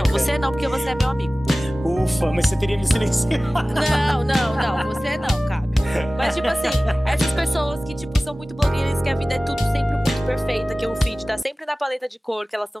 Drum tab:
HH |x-xx-x|x-xx-x|x-xx-x|x-xx-x|
SD |---o--|---o--|---o--|---o--|
BD |o-o--o|o----o|o----o|o----o|